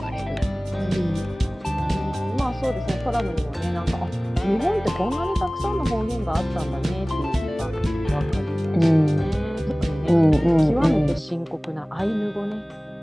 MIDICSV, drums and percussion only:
0, 0, Header, 1, 2, 480
1, 0, Start_track
1, 0, Tempo, 495050
1, 411, Time_signature, 4, 2, 24, 8
1, 10845, End_track
2, 0, Start_track
2, 0, Title_t, "Drums"
2, 176, Note_on_c, 9, 42, 62
2, 273, Note_off_c, 9, 42, 0
2, 409, Note_on_c, 9, 82, 71
2, 411, Note_on_c, 9, 36, 118
2, 412, Note_on_c, 9, 42, 93
2, 506, Note_off_c, 9, 82, 0
2, 508, Note_off_c, 9, 36, 0
2, 509, Note_off_c, 9, 42, 0
2, 639, Note_on_c, 9, 82, 86
2, 652, Note_on_c, 9, 42, 66
2, 736, Note_off_c, 9, 82, 0
2, 749, Note_off_c, 9, 42, 0
2, 772, Note_on_c, 9, 82, 30
2, 869, Note_off_c, 9, 82, 0
2, 885, Note_on_c, 9, 42, 86
2, 892, Note_on_c, 9, 82, 81
2, 894, Note_on_c, 9, 38, 104
2, 982, Note_off_c, 9, 42, 0
2, 989, Note_off_c, 9, 82, 0
2, 991, Note_off_c, 9, 38, 0
2, 1120, Note_on_c, 9, 42, 67
2, 1134, Note_on_c, 9, 82, 99
2, 1217, Note_off_c, 9, 42, 0
2, 1231, Note_off_c, 9, 82, 0
2, 1253, Note_on_c, 9, 82, 24
2, 1350, Note_off_c, 9, 82, 0
2, 1358, Note_on_c, 9, 42, 96
2, 1365, Note_on_c, 9, 36, 109
2, 1371, Note_on_c, 9, 82, 73
2, 1455, Note_off_c, 9, 42, 0
2, 1461, Note_off_c, 9, 36, 0
2, 1467, Note_off_c, 9, 82, 0
2, 1602, Note_on_c, 9, 42, 67
2, 1610, Note_on_c, 9, 82, 99
2, 1699, Note_off_c, 9, 42, 0
2, 1707, Note_off_c, 9, 82, 0
2, 1731, Note_on_c, 9, 82, 27
2, 1828, Note_off_c, 9, 82, 0
2, 1837, Note_on_c, 9, 42, 93
2, 1842, Note_on_c, 9, 36, 81
2, 1846, Note_on_c, 9, 38, 101
2, 1847, Note_on_c, 9, 82, 75
2, 1934, Note_off_c, 9, 42, 0
2, 1939, Note_off_c, 9, 36, 0
2, 1943, Note_off_c, 9, 38, 0
2, 1944, Note_off_c, 9, 82, 0
2, 2072, Note_on_c, 9, 42, 72
2, 2084, Note_on_c, 9, 82, 95
2, 2169, Note_off_c, 9, 42, 0
2, 2181, Note_off_c, 9, 82, 0
2, 2201, Note_on_c, 9, 82, 28
2, 2298, Note_off_c, 9, 82, 0
2, 2312, Note_on_c, 9, 42, 96
2, 2319, Note_on_c, 9, 36, 112
2, 2320, Note_on_c, 9, 82, 70
2, 2409, Note_off_c, 9, 42, 0
2, 2416, Note_off_c, 9, 36, 0
2, 2417, Note_off_c, 9, 82, 0
2, 2556, Note_on_c, 9, 42, 67
2, 2557, Note_on_c, 9, 82, 80
2, 2653, Note_off_c, 9, 42, 0
2, 2654, Note_off_c, 9, 82, 0
2, 2675, Note_on_c, 9, 82, 27
2, 2772, Note_off_c, 9, 82, 0
2, 2794, Note_on_c, 9, 42, 87
2, 2797, Note_on_c, 9, 82, 76
2, 2803, Note_on_c, 9, 38, 102
2, 2891, Note_off_c, 9, 42, 0
2, 2894, Note_off_c, 9, 82, 0
2, 2900, Note_off_c, 9, 38, 0
2, 3035, Note_on_c, 9, 82, 98
2, 3042, Note_on_c, 9, 42, 67
2, 3051, Note_on_c, 9, 38, 33
2, 3132, Note_off_c, 9, 82, 0
2, 3139, Note_off_c, 9, 42, 0
2, 3148, Note_off_c, 9, 38, 0
2, 3152, Note_on_c, 9, 82, 27
2, 3249, Note_off_c, 9, 82, 0
2, 3272, Note_on_c, 9, 42, 80
2, 3276, Note_on_c, 9, 82, 69
2, 3277, Note_on_c, 9, 36, 104
2, 3369, Note_off_c, 9, 42, 0
2, 3373, Note_off_c, 9, 82, 0
2, 3374, Note_off_c, 9, 36, 0
2, 3511, Note_on_c, 9, 42, 70
2, 3517, Note_on_c, 9, 82, 95
2, 3608, Note_off_c, 9, 42, 0
2, 3614, Note_off_c, 9, 82, 0
2, 3638, Note_on_c, 9, 82, 27
2, 3735, Note_off_c, 9, 82, 0
2, 3750, Note_on_c, 9, 82, 71
2, 3753, Note_on_c, 9, 42, 92
2, 3756, Note_on_c, 9, 36, 85
2, 3762, Note_on_c, 9, 38, 101
2, 3847, Note_off_c, 9, 82, 0
2, 3850, Note_off_c, 9, 42, 0
2, 3853, Note_off_c, 9, 36, 0
2, 3859, Note_off_c, 9, 38, 0
2, 3997, Note_on_c, 9, 42, 64
2, 4094, Note_off_c, 9, 42, 0
2, 4112, Note_on_c, 9, 82, 28
2, 4209, Note_off_c, 9, 82, 0
2, 4228, Note_on_c, 9, 82, 65
2, 4237, Note_on_c, 9, 36, 123
2, 4237, Note_on_c, 9, 42, 102
2, 4325, Note_off_c, 9, 82, 0
2, 4334, Note_off_c, 9, 36, 0
2, 4334, Note_off_c, 9, 42, 0
2, 4473, Note_on_c, 9, 82, 95
2, 4476, Note_on_c, 9, 42, 60
2, 4485, Note_on_c, 9, 38, 30
2, 4570, Note_off_c, 9, 82, 0
2, 4573, Note_off_c, 9, 42, 0
2, 4582, Note_off_c, 9, 38, 0
2, 4594, Note_on_c, 9, 82, 28
2, 4691, Note_off_c, 9, 82, 0
2, 4721, Note_on_c, 9, 42, 92
2, 4722, Note_on_c, 9, 82, 86
2, 4730, Note_on_c, 9, 38, 104
2, 4818, Note_off_c, 9, 42, 0
2, 4819, Note_off_c, 9, 82, 0
2, 4826, Note_off_c, 9, 38, 0
2, 4958, Note_on_c, 9, 82, 104
2, 4964, Note_on_c, 9, 42, 64
2, 5055, Note_off_c, 9, 82, 0
2, 5061, Note_off_c, 9, 42, 0
2, 5078, Note_on_c, 9, 82, 28
2, 5175, Note_off_c, 9, 82, 0
2, 5193, Note_on_c, 9, 82, 75
2, 5194, Note_on_c, 9, 42, 81
2, 5198, Note_on_c, 9, 36, 108
2, 5290, Note_off_c, 9, 82, 0
2, 5291, Note_off_c, 9, 42, 0
2, 5294, Note_off_c, 9, 36, 0
2, 5426, Note_on_c, 9, 82, 99
2, 5445, Note_on_c, 9, 42, 71
2, 5523, Note_off_c, 9, 82, 0
2, 5542, Note_off_c, 9, 42, 0
2, 5549, Note_on_c, 9, 82, 27
2, 5646, Note_off_c, 9, 82, 0
2, 5672, Note_on_c, 9, 82, 89
2, 5678, Note_on_c, 9, 36, 86
2, 5680, Note_on_c, 9, 42, 90
2, 5688, Note_on_c, 9, 38, 108
2, 5769, Note_off_c, 9, 82, 0
2, 5775, Note_off_c, 9, 36, 0
2, 5777, Note_off_c, 9, 42, 0
2, 5785, Note_off_c, 9, 38, 0
2, 5908, Note_on_c, 9, 82, 98
2, 5921, Note_on_c, 9, 42, 67
2, 6005, Note_off_c, 9, 82, 0
2, 6018, Note_off_c, 9, 42, 0
2, 6028, Note_on_c, 9, 82, 32
2, 6125, Note_off_c, 9, 82, 0
2, 6140, Note_on_c, 9, 82, 81
2, 6159, Note_on_c, 9, 36, 116
2, 6162, Note_on_c, 9, 42, 110
2, 6237, Note_off_c, 9, 82, 0
2, 6256, Note_off_c, 9, 36, 0
2, 6259, Note_off_c, 9, 42, 0
2, 6294, Note_on_c, 9, 38, 36
2, 6384, Note_on_c, 9, 82, 110
2, 6391, Note_off_c, 9, 38, 0
2, 6401, Note_on_c, 9, 42, 71
2, 6410, Note_on_c, 9, 38, 29
2, 6481, Note_off_c, 9, 82, 0
2, 6498, Note_off_c, 9, 42, 0
2, 6507, Note_off_c, 9, 38, 0
2, 6508, Note_on_c, 9, 82, 32
2, 6605, Note_off_c, 9, 82, 0
2, 6626, Note_on_c, 9, 82, 91
2, 6631, Note_on_c, 9, 42, 91
2, 6639, Note_on_c, 9, 38, 112
2, 6723, Note_off_c, 9, 82, 0
2, 6727, Note_off_c, 9, 42, 0
2, 6736, Note_off_c, 9, 38, 0
2, 6872, Note_on_c, 9, 42, 72
2, 6969, Note_off_c, 9, 42, 0
2, 6995, Note_on_c, 9, 82, 30
2, 7092, Note_off_c, 9, 82, 0
2, 7117, Note_on_c, 9, 36, 105
2, 7118, Note_on_c, 9, 42, 93
2, 7119, Note_on_c, 9, 82, 79
2, 7214, Note_off_c, 9, 36, 0
2, 7215, Note_off_c, 9, 42, 0
2, 7216, Note_off_c, 9, 82, 0
2, 7356, Note_on_c, 9, 42, 65
2, 7363, Note_on_c, 9, 82, 109
2, 7453, Note_off_c, 9, 42, 0
2, 7460, Note_off_c, 9, 82, 0
2, 7491, Note_on_c, 9, 82, 29
2, 7588, Note_off_c, 9, 82, 0
2, 7600, Note_on_c, 9, 36, 78
2, 7603, Note_on_c, 9, 82, 77
2, 7604, Note_on_c, 9, 38, 59
2, 7697, Note_off_c, 9, 36, 0
2, 7700, Note_off_c, 9, 82, 0
2, 7701, Note_off_c, 9, 38, 0
2, 7839, Note_on_c, 9, 82, 85
2, 7841, Note_on_c, 9, 36, 81
2, 7935, Note_off_c, 9, 82, 0
2, 7938, Note_off_c, 9, 36, 0
2, 7959, Note_on_c, 9, 43, 84
2, 7963, Note_on_c, 9, 82, 28
2, 8056, Note_off_c, 9, 43, 0
2, 8060, Note_off_c, 9, 82, 0
2, 8074, Note_on_c, 9, 42, 86
2, 8079, Note_on_c, 9, 36, 117
2, 8171, Note_off_c, 9, 42, 0
2, 8176, Note_off_c, 9, 36, 0
2, 8320, Note_on_c, 9, 42, 57
2, 8417, Note_off_c, 9, 42, 0
2, 8560, Note_on_c, 9, 42, 81
2, 8569, Note_on_c, 9, 38, 93
2, 8657, Note_off_c, 9, 42, 0
2, 8666, Note_off_c, 9, 38, 0
2, 8802, Note_on_c, 9, 42, 64
2, 8899, Note_off_c, 9, 42, 0
2, 9037, Note_on_c, 9, 42, 79
2, 9046, Note_on_c, 9, 36, 96
2, 9134, Note_off_c, 9, 42, 0
2, 9143, Note_off_c, 9, 36, 0
2, 9283, Note_on_c, 9, 42, 65
2, 9380, Note_off_c, 9, 42, 0
2, 9524, Note_on_c, 9, 42, 89
2, 9530, Note_on_c, 9, 36, 77
2, 9533, Note_on_c, 9, 38, 98
2, 9621, Note_off_c, 9, 42, 0
2, 9626, Note_off_c, 9, 36, 0
2, 9630, Note_off_c, 9, 38, 0
2, 9775, Note_on_c, 9, 42, 63
2, 9872, Note_off_c, 9, 42, 0
2, 10017, Note_on_c, 9, 36, 111
2, 10018, Note_on_c, 9, 42, 96
2, 10114, Note_off_c, 9, 36, 0
2, 10115, Note_off_c, 9, 42, 0
2, 10153, Note_on_c, 9, 38, 33
2, 10250, Note_off_c, 9, 38, 0
2, 10265, Note_on_c, 9, 42, 69
2, 10362, Note_off_c, 9, 42, 0
2, 10507, Note_on_c, 9, 42, 85
2, 10516, Note_on_c, 9, 38, 93
2, 10604, Note_off_c, 9, 42, 0
2, 10613, Note_off_c, 9, 38, 0
2, 10742, Note_on_c, 9, 42, 63
2, 10751, Note_on_c, 9, 38, 30
2, 10839, Note_off_c, 9, 42, 0
2, 10845, Note_off_c, 9, 38, 0
2, 10845, End_track
0, 0, End_of_file